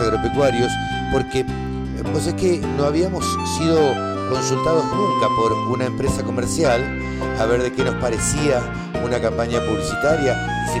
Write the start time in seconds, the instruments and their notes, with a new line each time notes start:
Already playing: fingered electric bass C2, steel-string acoustic guitar C3 G3 C4 E4 G4, harmonica E5
0.12 steel-string acoustic guitar C4 E4 G4, harmonica G5
0.32 fingered electric bass A1, steel-string acoustic guitar C3 G3 C4 E4 G4
0.69 steel-string acoustic guitar C4 E4 G4
0.90 fingered electric bass B1, steel-string acoustic guitar G3 C4 E4 G4
1.28 steel-string acoustic guitar C4 E4 G4
1.47 fingered electric bass C2, steel-string acoustic guitar C3 G3 C4 E4 G4
1.85 steel-string acoustic guitar C4 E4 G4
2.04 fingered electric bass G2, steel-string acoustic guitar G2 D3 G3 B3 D4 G4, upright piano D4 G4 B4
2.40 steel-string acoustic guitar G3 B3 D4 G4
2.62 fingered electric bass E2, steel-string acoustic guitar G2 D3 G3 B3 D4 G4, upright piano D4 G4 A4
2.97 steel-string acoustic guitar G3 B3 D4 G4
3.20 fingered electric bass F2, steel-string acoustic guitar G3 B3 D4 G4, upright piano D4 G4 D5, harmonica D6
3.40 harmonica A5
3.55 steel-string acoustic guitar G3 B3 D4 G4, harmonica E5
3.76 steel-string acoustic guitar G2 D3 G3 B3 D4 G4, fingered electric bass G2, upright piano D4 G4 B4, harmonica G5
3.97 harmonica E5
4.13 steel-string acoustic guitar G3 B3 D4 G4, harmonica D5
4.34 steel-string acoustic guitar C3 G3 C4 E4 G4, fingered electric bass C3, upright piano E4 G4 C5, harmonica A4
4.54 harmonica C5
4.71 steel-string acoustic guitar C4 E4 G4, harmonica A4
4.91 fingered electric bass B2, steel-string acoustic guitar C3 G3 C4 E4 G4, upright piano E4 G4 C5, harmonica C5
5.29 steel-string acoustic guitar C4 E4 G4
5.49 fingered electric bass A2, steel-string acoustic guitar G3 C4 E4 G4, upright piano E4 G4 C5
5.86 steel-string acoustic guitar C4 E4 G4
6.06 fingered electric bass G2, steel-string acoustic guitar C3 G3 C4 E4 G4, upright piano E4 G4 C5
6.44 steel-string acoustic guitar C4 E4 G4
6.64 fingered electric bass C2, steel-string acoustic guitar C3 G3 C4 E4 G4, string section G3 G4, upright piano E4 G4 C5, clean electric guitar C5
7.01 steel-string acoustic guitar C4 E4 G4
7.21 steel-string acoustic guitar C3 G3 C4 E4 G4, upright piano E4 G4 C5
7.57 steel-string acoustic guitar C4 E4 G4
7.79 fingered electric bass A#1, string section D3 G#3 A#3 F4, steel-string acoustic guitar F3 A#3 D4 G#4, upright piano D4 G#4 A#4, clean electric guitar A#4
7.98 clean electric guitar A4
8.16 steel-string acoustic guitar F3 A#3 D4 G#4, clean electric guitar F4
8.37 steel-string acoustic guitar A#2 D3 F3 A#3 D4 G#4, upright piano D4 G#4 A#4
8.73 steel-string acoustic guitar F3 A#3 D4 G#4
8.94 fingered electric bass D#2, steel-string acoustic guitar D#3 F#3 A#3 D#4 A#4, string section D#3 F#3 A#3 F#4, upright piano D#4 F#4 A#4 D#5
9.31 steel-string acoustic guitar A#3 D#4 A#4, upright piano D#4 F#4 A#4 D#5
9.53 steel-string acoustic guitar D#3 F#3 A#3 D#4 A#4, upright piano D#4 F#4 A#4 D#5, harmonica D#5
9.88 steel-string acoustic guitar A#3 D#4 A#4, harmonica F5
10.09 fingered electric bass A#1, steel-string acoustic guitar F#3 A#3 D#4 A#4, upright piano D#4 F#4 A#4 D#5, harmonica F#5
10.46 steel-string acoustic guitar A#3 D#4 A#4, harmonica G#5
10.67 steel-string acoustic guitar D#3 F#3 A#3 D#4 A#4, upright piano D#4 F#4 A#4 D#5, harmonica A#5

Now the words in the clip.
agropecuarios porque eh, vos es que no habíamos sido consultados nunca por una empresa comercial a ver de qué nos parecía una campaña publicitaria y se